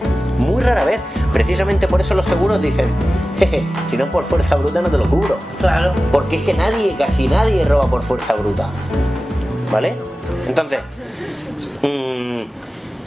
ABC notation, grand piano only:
X:1
M:4/4
L:1/8
Q:1/4=81
K:Bm
V:1 name="Grand piano"
[A,CDF]6 [A,C^DF]2 | [G,B,D^EF]8 | [A,B,DF]8 | [A,CDF]8 |]